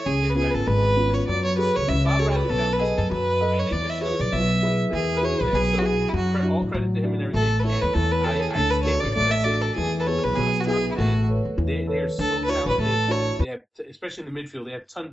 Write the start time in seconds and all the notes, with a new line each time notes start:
0.05 C#2 C#3 G#4
0.30 B4
0.35 B3 C#4 F4 G#4
0.50 G#1 A4 B4
0.67 G#1 G#3 B4
0.97 B3 C#4 F4
1.14 C#5
1.27 F#2 F#3 D5
1.45 C#5
1.57 F#4 G#4 A4 B4
1.76 C#2 C#5
1.87 C#2 C#3 E5
2.07 D5
2.18 F#4 G#4 A4 C#5
2.31 C#5
2.36 B4
2.49 B1 B3 A4
2.73 B4
2.79 G#4 A4 B4 D#5
2.98 F#2 A4
3.10 F#2 F#3 B4
3.40 A4 B4 D#5
3.59 C#5
3.71 E2 E3 D5
3.90 E5
4.00 E4 G#4 B4 C#5
4.19 B1 D5
4.32 B1 B2 E5
4.62 E4 G#4 B4
4.91 E2 E3 G#4
5.18 E4 F#4 B4
5.22 G#4 C#5
5.41 B1 B4
5.52 B1 B2 G#4
5.78 E4 F#4 G#4
5.86 G#4
6.09 F#3 E4
6.14 F#2 F#4
6.42 D4 E4 F#4
6.62 A1
6.73 A1 F#3
7.04 D4 E4 F#4
7.33 A1 A3 A4
7.59 B4
7.64 E4 A4 C#5
7.82 E2 B4
7.94 E2 E3 A4
8.11 B4
8.24 E4 A4 C#5
8.41 G#4
8.52 D2 D3 A4
8.70 B4
8.83 D4 F#4 A4 C#5
9.00 D5
9.04 A1
9.13 A3 D5
9.17 A1
9.31 E5
9.44 D4 F#4 A4 D5
9.62 A4
9.75 E2 E3 G#4
10.00 A4 B4
10.06 B3 E4 G#4 C#5
10.24 B1 B4
10.36 B1 B2 G#4
10.60 F#4
10.66 B3 E4 G#4
10.91 E4
10.97 A1 A3 F#4
11.28 A4 B4 C#5
11.45 E2
11.58 E2 E3
11.87 A4 B4 C#5
12.18 D2 D3 A4
12.44 D4 B4
12.48 E4 F#4 C#5
12.66 A1 B4
12.78 A1 A3 A4
13.08 D4 E4 F#4 C#5
13.39 E2 E3 B4